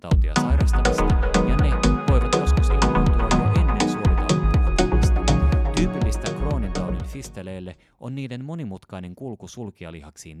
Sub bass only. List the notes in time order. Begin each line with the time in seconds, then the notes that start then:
0.11 G#1
0.49 C#2
0.74 G#1
0.98 D#1
1.47 F#1
1.84 G#1
2.08 G#1
2.46 C#2
2.70 G#1
2.95 D#1
3.44 G#2
4.05 D#1
4.43 G#1
4.67 D#1
4.92 A#1
5.41 C#2
5.77 D#1
6.01 D#1
6.39 G#1
6.64 D#1
6.88 A#1
7.24 G#1
7.74 F#1
7.87 D#1